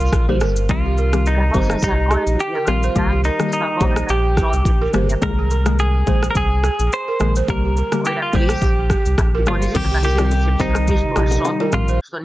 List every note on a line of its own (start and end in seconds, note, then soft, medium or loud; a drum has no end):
0.00 0.25 F4 medium
0.00 shaker medium
0.12 0.43 A#1 loud
0.12 kick loud
0.12 cross-stick loud
0.12 shaker medium
0.28 0.48 D3 medium
0.28 0.48 G3 medium
0.28 0.48 A#3 medium
0.28 0.48 G4 medium
0.28 0.37 C5 medium
0.40 0.71 G1 medium
0.40 0.52 A#4 medium
0.40 cross-stick medium
0.40 shaker medium
0.56 shaker medium
0.69 1.50 C2 loud
0.69 1.09 D#3 loud
0.69 1.09 G3 medium
0.69 1.10 C4 medium
0.69 1.28 F4 loud
0.69 1.10 G4 loud
0.69 kick loud
0.69 shaker medium
0.86 0.93 G4 medium
0.98 1.08 A#4 medium
0.98 shaker medium
1.13 1.51 D#3 medium
1.13 1.51 G3 medium
1.13 1.51 C4 medium
1.13 1.51 G4 medium
1.13 cross-stick loud
1.13 shaker medium
1.26 1.83 D#4 medium
1.26 shaker medium
1.54 1.76 G1 medium
1.54 1.80 D#3 medium
1.54 1.80 G3 medium
1.54 1.81 C4 medium
1.54 1.81 G4 medium
1.54 1.65 C5 medium
1.54 kick medium
1.54 shaker medium
1.70 cross-stick medium
1.70 shaker medium
1.82 2.16 C2 loud
1.82 2.41 D#4 medium
1.82 1.93 G4 medium
1.82 kick loud
1.82 shaker medium
2.11 2.21 G4 medium
2.11 cross-stick medium
2.11 shaker soft
2.26 2.36 A#1 medium
2.26 shaker medium
2.40 2.66 G4 loud
2.40 shaker medium
2.55 2.63 A#4 medium
2.67 2.89 A#1 medium
2.67 2.89 D#3 medium
2.67 2.89 G3 medium
2.67 2.89 C4 medium
2.67 3.20 F4 loud
2.67 2.89 G4 medium
2.67 cross-stick medium
2.67 shaker medium
2.83 2.92 C5 medium
2.83 shaker medium
2.95 3.30 C2 loud
2.95 3.36 D#3 medium
2.95 3.36 G3 medium
2.95 3.36 A#3 medium
2.95 3.36 G4 loud
2.95 kick loud
2.95 shaker medium
3.12 3.20 G4 medium
3.24 3.52 D#4 medium
3.24 3.35 A#4 medium
3.24 shaker medium
3.39 3.77 D#3 medium
3.39 3.77 G3 medium
3.39 3.78 A#3 medium
3.39 3.78 G4 medium
3.39 cross-stick medium
3.39 shaker medium
3.52 4.11 D#4 medium
3.52 shaker medium
3.80 4.03 A#1 medium
3.80 4.07 D#3 medium
3.80 4.07 G3 medium
3.80 4.07 A#3 medium
3.80 4.07 G4 medium
3.80 3.91 C5 medium
3.80 kick medium
3.80 shaker medium
3.96 cross-stick loud
3.96 shaker medium
4.09 4.43 A#1 medium
4.09 4.19 G4 medium
4.09 4.90 G4 medium
4.09 shaker medium
4.37 4.48 G4 medium
4.37 kick loud
4.37 cross-stick medium
4.37 shaker medium
4.53 4.63 C2 medium
4.53 shaker medium
4.65 4.87 A#1 medium
4.65 kick loud
4.65 shaker medium
4.81 4.90 A#4 medium
4.93 5.16 G1 loud
4.93 5.15 D#3 medium
4.93 5.15 G3 medium
4.93 5.15 A#3 medium
4.93 5.15 G4 medium
4.93 5.04 C5 medium
4.93 cross-stick medium
4.93 shaker medium
5.09 shaker medium
5.22 6.03 C2 loud
5.22 5.62 D#3 loud
5.22 5.62 G#3 medium
5.22 5.62 A#3 medium
5.22 5.62 G#4 loud
5.22 5.79 A#4 loud
5.22 kick loud
5.22 shaker medium
5.39 5.46 G#4 medium
5.51 5.61 A#4 medium
5.51 shaker medium
5.66 6.04 D#3 medium
5.66 6.04 G#3 medium
5.66 6.04 A#3 medium
5.66 6.04 G#4 medium
5.66 cross-stick loud
5.66 shaker medium
5.79 6.26 G#4 loud
5.79 shaker medium
6.07 6.29 A#1 medium
6.07 6.33 D#3 medium
6.07 6.33 G#3 medium
6.07 6.33 A#3 medium
6.07 6.33 G#4 medium
6.07 6.18 C5 medium
6.07 kick medium
6.07 shaker medium
6.23 cross-stick medium
6.23 shaker medium
6.31 6.36 A#4 medium
6.35 6.69 C2 medium
6.35 6.46 G#4 medium
6.35 6.93 G#4 medium
6.35 kick medium
6.35 shaker medium
6.64 6.74 G#4 medium
6.64 cross-stick medium
6.64 shaker soft
6.79 6.89 A#1 medium
6.79 shaker medium
6.92 7.34 C5 loud
6.92 shaker medium
7.08 7.16 A#4 medium
7.20 7.42 A#1 medium
7.20 7.41 D#3 medium
7.20 7.42 G#3 medium
7.20 7.42 A#3 medium
7.20 7.42 G#4 medium
7.20 cross-stick medium
7.20 shaker medium
7.36 7.45 C5 medium
7.36 shaker medium
7.48 7.82 C2 loud
7.48 7.88 D3 loud
7.48 7.89 G3 medium
7.48 7.89 A#3 medium
7.48 7.89 G4 loud
7.48 8.06 A#4 loud
7.48 kick loud
7.48 shaker medium
7.65 7.73 G4 medium
7.77 7.87 A#4 medium
7.77 shaker medium
7.92 8.30 D3 medium
7.92 8.30 G3 medium
7.92 8.30 A#3 medium
7.92 8.30 G4 medium
7.92 cross-stick loud
7.92 shaker medium
8.05 8.20 G4 medium
8.05 shaker medium
8.22 8.35 F4 medium
8.33 8.55 A#1 medium
8.33 8.59 D3 medium
8.33 8.60 G3 medium
8.33 8.60 A#3 medium
8.33 8.60 G4 medium
8.33 9.47 G4 medium
8.33 8.44 C5 medium
8.33 kick medium
8.33 shaker medium
8.49 cross-stick medium
8.49 shaker medium
8.62 8.96 A#1 medium
8.62 8.72 G4 medium
8.62 kick medium
8.62 shaker medium
8.90 9.00 G4 medium
8.90 kick medium
8.90 cross-stick medium
8.90 shaker soft
9.05 9.15 C2 loud
9.05 shaker medium
9.18 9.48 A#1 loud
9.18 kick loud
9.18 cross-stick loud
9.18 shaker medium
9.35 9.43 A#4 medium
9.46 9.68 G1 medium
9.46 9.68 D3 medium
9.46 9.68 G3 medium
9.46 9.68 A#3 medium
9.46 9.76 F4 medium
9.46 9.68 G4 medium
9.46 9.57 C5 medium
9.46 cross-stick medium
9.46 shaker medium
9.62 shaker medium
9.74 10.56 C2 loud
9.74 11.99 C3 medium
9.74 10.15 D#3 loud
9.74 11.99 D#3 medium
9.74 12.01 G3 medium
9.74 10.15 G3 medium
9.74 10.15 C4 medium
9.74 11.99 D#4 medium
9.74 10.15 G4 loud
9.74 10.03 G4 medium
9.74 kick loud
9.74 crash medium
9.74 low conga medium
9.74 shaker medium
9.91 9.99 G4 medium
10.03 10.62 G4 loud
10.03 10.14 A#4 medium
10.03 low bongo medium
10.03 low conga medium
10.03 shaker medium
10.18 10.57 D#3 medium
10.18 10.57 G3 medium
10.18 10.57 C4 medium
10.18 10.57 G4 medium
10.18 cross-stick loud
10.18 low bongo medium
10.18 shaker medium
10.31 high bongo medium
10.31 shaker medium
10.59 11.04 C2 medium
10.59 10.86 D#3 medium
10.59 10.86 G3 medium
10.59 10.86 C4 medium
10.59 11.77 D#4 medium
10.59 10.86 G4 medium
10.59 10.70 C5 medium
10.59 kick medium
10.59 high bongo medium
10.59 shaker medium
10.75 cross-stick medium
10.75 shaker medium
10.88 10.99 G4 medium
10.88 kick loud
10.88 low conga medium
10.88 shaker medium
11.16 11.38 A#1 medium
11.16 11.27 G4 medium
11.16 cross-stick medium
11.16 low bongo medium
11.16 shaker medium
11.31 high bongo medium
11.31 shaker medium
11.45 high bongo medium
11.45 shaker medium
11.60 11.69 A#4 medium
11.60 low bongo medium
11.72 12.01 A#1 loud
11.72 11.94 D#3 medium
11.72 11.94 G3 medium
11.72 11.94 C4 medium
11.72 12.00 F4 medium
11.72 11.94 G4 medium
11.72 cross-stick medium
11.72 mid tom medium
11.72 shaker medium
11.88 11.97 C5 medium
11.88 shaker medium